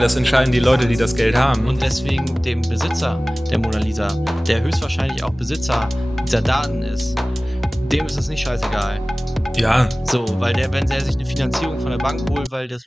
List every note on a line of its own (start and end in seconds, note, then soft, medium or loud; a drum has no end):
0.00 0.26 B1 loud
0.00 2.06 B3 medium
0.00 2.06 F#4 medium
0.00 2.05 C#5 medium
0.00 low woodblock medium
0.09 closed hi-hat medium
0.27 1.35 A1 loud
0.37 low woodblock medium
0.46 closed hi-hat medium
0.55 tambourine soft
0.64 kick loud
0.73 low woodblock medium
0.82 closed hi-hat medium
1.18 closed hi-hat medium
1.18 tambourine medium
1.36 2.08 B1 loud
1.36 clap loud
1.36 low woodblock medium
1.54 closed hi-hat medium
1.82 kick loud
1.82 low woodblock medium
1.91 kick medium
1.91 closed hi-hat medium
2.09 3.17 E2 loud
2.09 4.97 E4 medium
2.09 4.97 B4 medium
2.09 4.97 F#5 medium
2.09 kick loud
2.18 low woodblock medium
2.27 closed hi-hat medium
2.36 kick medium
2.64 closed hi-hat medium
2.64 tambourine medium
2.81 clap loud
2.91 low woodblock medium
3.00 closed hi-hat medium
3.18 4.26 D2 loud
3.27 low woodblock medium
3.36 closed hi-hat medium
3.46 tambourine soft
3.55 kick loud
3.64 low woodblock medium
3.73 closed hi-hat medium
3.82 kick medium
3.82 closed hi-hat soft
4.09 closed hi-hat medium
4.09 tambourine medium
4.28 4.99 E2 medium
4.28 clap loud
4.28 low woodblock medium
4.37 clap soft
4.46 closed hi-hat medium
4.46 tambourine soft
4.73 kick loud
4.73 low woodblock medium
4.82 kick medium
4.82 closed hi-hat medium
5.00 6.08 B1 loud
5.00 7.88 B3 medium
5.00 10.78 F#4 medium
5.00 7.88 C#5 medium
5.00 kick loud
5.09 low woodblock medium
5.18 closed hi-hat medium
5.27 kick medium
5.55 closed hi-hat medium
5.55 tambourine medium
5.73 clap loud
5.82 low woodblock medium
5.91 closed hi-hat medium
6.09 7.17 A1 loud
6.18 low woodblock medium
6.27 closed hi-hat medium
6.36 tambourine soft
6.45 kick loud
6.54 low woodblock medium
6.64 closed hi-hat medium
7.00 closed hi-hat medium
7.00 tambourine medium
7.18 7.89 B1 loud
7.18 clap loud
7.18 low woodblock medium
7.36 closed hi-hat medium
7.63 kick loud
7.63 low woodblock medium
7.72 kick medium
7.72 closed hi-hat medium
7.91 8.98 F#1 loud
7.91 12.47 C#5 medium
7.91 10.79 F#5 medium
7.91 kick loud
8.00 low woodblock medium
8.09 closed hi-hat medium
8.18 kick medium
8.45 closed hi-hat medium
8.45 tambourine medium
8.63 clap loud
8.73 low woodblock medium
8.82 closed hi-hat medium
9.00 10.08 E1 loud
9.09 low woodblock medium
9.18 closed hi-hat medium
9.27 tambourine soft
9.36 kick loud
9.45 low woodblock medium
9.54 closed hi-hat medium
9.91 closed hi-hat medium
9.91 tambourine medium
10.09 clap loud
10.09 low woodblock soft
10.27 10.80 F#2 loud
10.27 closed hi-hat medium
10.54 kick loud
10.54 low woodblock medium
10.63 kick medium
10.63 closed hi-hat medium
10.82 11.89 B1 medium
10.82 12.47 B3 medium
10.82 12.47 F#4 medium
10.82 kick loud
10.91 low woodblock medium
11.00 closed hi-hat medium
11.09 kick medium
11.36 closed hi-hat medium
11.36 tambourine medium
11.54 clap loud
11.64 low woodblock medium
11.91 12.47 A1 loud
12.00 low woodblock medium
12.09 closed hi-hat medium
12.18 tambourine soft
12.27 kick loud
12.36 low woodblock medium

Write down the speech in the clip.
Das entscheiden die Leute, die das Geld haben. Und deswegen dem Besitzer der Mona Lisa, der höchstwahrscheinlich auch Besitzer dieser Daten ist, dem ist es nicht scheißegal. ja, So, weil der, wenn der sich eine Finanzierung von der Bank holt, weil das